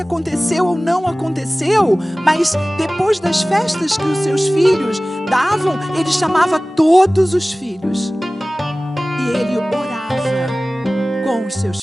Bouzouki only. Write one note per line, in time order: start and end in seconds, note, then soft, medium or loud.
2.17 2.33 F4 medium
2.35 2.53 D#4 medium
2.54 2.89 D4 medium
2.89 2.99 F4 medium
3.26 3.74 D#4 medium
3.74 3.79 F4 medium
3.91 3.97 A4 medium
3.99 4.65 G4 medium
4.65 4.72 A#4 medium
4.74 5.26 A4 medium
5.27 5.52 F4 medium
5.52 5.58 F#4 medium
5.60 5.65 F#4 soft
5.67 5.73 F#4 medium
5.74 5.80 F#4 soft
5.83 5.88 F#4 soft
5.89 5.96 F#4 soft
5.98 6.04 F#4 soft
6.06 6.11 F#4 soft
6.13 6.19 F#4 soft
6.22 6.27 F#4 soft
6.28 6.34 F#4 soft
6.37 6.42 F#4 soft
6.44 6.50 F#4 soft
6.52 6.58 F#4 soft
8.22 8.27 F4 medium
8.41 8.58 D#4 medium
8.59 8.70 D4 medium
8.97 9.32 F4 medium
9.35 9.70 D#4 medium
9.73 10.11 D4 medium
10.10 10.17 C4 medium
10.17 10.24 D4 medium
10.25 10.48 C4 medium
10.48 10.85 A#3 medium
10.86 11.53 C4 medium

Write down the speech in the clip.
aconteceu ou não aconteceu, mas depois das festas que os seus filhos davam, ele chamava todos os filhos e ele orava com os seus